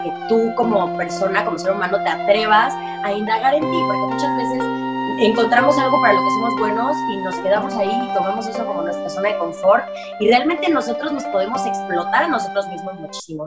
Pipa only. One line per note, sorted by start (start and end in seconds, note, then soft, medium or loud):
0.00 0.13 G4 medium
0.13 0.25 F#4 medium
0.25 0.59 F4 medium
0.63 0.69 F4 medium
0.71 0.78 F4 soft
0.80 0.85 F4 soft
0.86 0.93 F4 soft
0.94 1.01 F4 soft
1.02 1.08 F4 soft
1.09 1.15 F4 soft
1.16 1.23 F4 soft
1.24 1.30 F4 soft
1.31 1.37 F4 soft
1.38 1.45 F4 soft
1.46 1.53 F4 soft
1.64 2.35 F4 medium
2.38 2.55 F4 medium
2.57 2.63 A#4 soft
2.63 3.22 G4 medium
3.62 4.08 C5 medium
4.11 4.57 A#4 medium
4.60 5.30 A#4 medium
5.34 5.57 A#4 medium
5.58 6.53 C5 medium
6.57 7.28 A#4 medium
7.33 7.55 A#4 medium
7.56 7.62 G4 medium
7.64 7.70 G4 soft
7.72 7.79 G4 medium
7.80 7.85 G4 soft
7.87 7.92 G4 medium
7.93 7.99 G4 soft
8.00 8.08 G4 medium
8.09 8.14 G4 soft
8.15 8.23 G4 soft
8.24 8.29 G4 soft
8.30 8.36 G4 medium
8.37 8.45 G4 soft
8.55 8.76 C4 medium
8.76 9.26 D4 medium
9.28 9.52 F4 soft
10.50 10.57 D4 medium
10.58 10.65 D4 soft
10.66 10.73 D4 soft
10.74 10.79 D4 soft
10.81 10.87 D4 soft
10.88 10.93 D4 soft
10.95 11.02 D4 soft
11.03 11.09 D4 soft
11.10 11.16 D4 soft
11.17 11.23 D4 soft
11.25 11.31 D4 soft
11.32 11.38 D4 soft
11.40 11.48 D4 soft
11.55 13.04 G4 medium